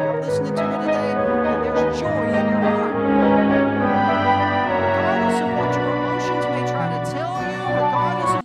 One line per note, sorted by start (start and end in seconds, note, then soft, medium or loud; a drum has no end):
0.00 0.10 A#1 medium
0.00 0.29 D#3 medium
0.00 0.20 D#4 soft
0.00 0.86 D#4 soft
0.00 0.30 G4 soft
0.00 0.29 A#4 soft
0.00 0.12 C#5 medium
0.00 0.20 D#5 soft
0.13 0.19 A#4 soft
0.27 1.01 G#1 medium
0.27 1.01 G#2 medium
0.27 2.03 G#2 medium
0.27 2.00 B3 medium
0.27 0.41 B4 medium
0.57 0.65 D#4 soft
0.57 2.07 G#4 soft
0.57 0.65 D#5 soft
0.57 0.70 E5 medium
0.57 0.66 G#5 soft
0.86 0.94 D#4 soft
0.86 1.44 D#4 soft
0.86 0.95 D#5 soft
0.86 0.94 D#5 medium
0.86 0.96 G#5 soft
1.02 1.18 B4 medium
1.16 1.89 D#2 medium
1.16 1.90 D#2 medium
1.16 1.66 C#4 soft
1.16 1.59 C#5 medium
1.44 1.53 D#4 soft
1.44 2.62 D#4 soft
1.44 1.52 D#5 soft
1.44 1.55 G#5 soft
1.59 1.66 A#4 medium
1.73 2.07 G#3 soft
1.73 1.84 D#4 soft
1.73 1.87 B4 medium
1.73 1.83 D#5 soft
1.73 1.84 G#5 soft
2.03 2.78 G#1 medium
2.03 2.78 G#2 medium
2.03 3.83 G#2 medium
2.03 2.90 A#3 medium
2.03 2.61 D#5 medium
2.33 4.37 G4 soft
2.33 2.42 G4 medium
2.33 2.41 D#5 medium
2.33 2.43 A#5 medium
2.62 3.20 D#4 soft
2.62 2.70 G4 medium
2.62 2.94 G#4 medium
2.62 2.71 D#5 medium
2.62 2.73 A#5 medium
2.91 3.65 G#1 medium
2.91 3.65 G#2 medium
2.91 3.78 C#4 medium
2.91 3.42 C#4 soft
2.91 3.23 A#4 medium
3.21 3.82 D#4 soft
3.21 3.29 G4 medium
3.21 3.36 B4 medium
3.21 3.29 D#5 medium
3.21 3.32 A#5 medium
3.38 3.44 D#5 medium
3.50 3.82 A#3 soft
3.50 3.58 G4 medium
3.50 3.64 C#5 medium
3.50 3.59 D#5 medium
3.50 3.61 A#5 soft
3.79 4.64 G1 medium
3.79 4.64 G2 medium
3.79 4.70 G2 medium
3.79 4.68 B3 medium
3.79 4.63 D4 medium
3.79 3.93 B4 medium
3.79 4.63 G5 medium
3.79 4.65 B5 medium
4.08 4.22 E5 medium
4.38 4.70 G4 soft
4.38 4.70 B4 soft
4.38 4.68 D5 medium
4.67 5.57 F#1 medium
4.67 5.59 F#2 medium
4.67 5.57 F#2 medium
4.67 5.55 A#3 medium
4.67 5.54 F#4 medium
4.67 5.30 C#5 medium
4.67 5.56 E5 medium
4.67 5.55 A#5 medium
4.97 5.58 A#3 soft
5.26 5.59 E4 soft
5.26 5.85 F#4 soft
5.26 5.56 A#4 medium
5.56 7.13 B1 soft
5.56 6.38 B2 soft
5.56 7.34 B2 soft
5.56 6.91 D4 soft
5.56 7.13 F#4 soft
5.56 6.44 B4 soft
5.56 7.13 D5 soft
5.56 7.16 B5 soft
5.87 7.93 F#4 soft
6.16 6.74 D4 soft
6.46 6.74 B2 soft
6.46 6.97 C#4 soft
6.75 6.84 E3 soft
6.75 7.93 D4 soft
7.05 7.14 D3 soft
7.05 7.64 B3 soft
7.34 7.44 B1 soft
7.34 8.26 B2 soft
7.34 7.43 B2 soft
7.34 7.64 F#3 soft
7.34 7.64 D4 soft
7.34 7.63 F#4 soft
7.34 7.63 D5 soft
7.34 8.20 D5 soft
7.34 7.62 F#5 soft
7.34 triangle soft
7.64 7.75 B1 soft
7.64 7.73 B2 soft
7.64 7.93 F#3 soft
7.64 8.26 B3 soft
7.64 7.94 D4 soft
7.64 7.93 F#4 soft
7.64 7.92 D5 soft
7.64 7.71 G5 medium
7.80 7.94 A5 medium
7.93 8.03 B1 soft
7.93 8.02 B2 soft
7.93 8.23 F#3 soft
7.93 8.26 D4 soft
7.93 8.24 D4 soft
7.93 8.23 F#4 soft
7.93 8.41 F#4 soft
7.93 8.23 D5 soft
7.93 8.01 B5 soft
8.23 8.32 A#1 soft
8.23 8.41 A#2 soft
8.23 8.32 A#2 soft
8.23 8.41 F#3 soft
8.23 8.41 E4 soft
8.23 8.41 F#4 soft
8.23 8.41 C#5 soft
8.23 8.41 C#5 medium
8.23 8.30 C#6 medium